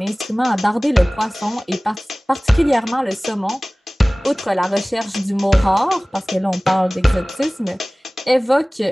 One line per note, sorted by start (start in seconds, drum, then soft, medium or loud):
0.07 closed hi-hat soft
0.20 closed hi-hat medium
0.45 closed hi-hat medium
0.58 closed hi-hat medium
0.82 closed hi-hat soft
0.96 kick medium
0.96 cross-stick loud
0.96 closed hi-hat medium
1.21 closed hi-hat medium
1.34 open hi-hat medium
1.58 closed hi-hat soft
1.72 closed hi-hat medium
1.97 closed hi-hat medium
2.10 closed hi-hat medium
2.35 closed hi-hat soft
2.48 kick loud
2.48 cross-stick loud
2.48 closed hi-hat medium
2.73 closed hi-hat soft
2.87 closed hi-hat medium
3.11 closed hi-hat soft
3.25 closed hi-hat medium
3.49 closed hi-hat medium
3.62 closed hi-hat medium
3.87 closed hi-hat soft
4.00 kick loud
4.00 cross-stick loud
4.00 closed hi-hat medium
4.25 closed hi-hat medium
4.39 closed hi-hat medium
4.63 closed hi-hat soft
4.77 closed hi-hat medium
5.01 closed hi-hat medium
5.14 closed hi-hat medium
5.39 closed hi-hat soft
5.52 kick loud
5.52 cross-stick loud
5.52 closed hi-hat loud
5.77 closed hi-hat soft
5.91 closed hi-hat medium
6.15 closed hi-hat soft
6.29 closed hi-hat medium
6.53 closed hi-hat medium
6.66 cross-stick medium
6.66 closed hi-hat medium
6.91 closed hi-hat soft
7.04 kick medium
7.04 cross-stick loud
7.04 closed hi-hat medium
7.29 closed hi-hat medium
7.42 closed hi-hat medium
7.67 closed hi-hat soft
7.80 closed hi-hat medium
8.05 closed hi-hat soft
8.18 closed hi-hat medium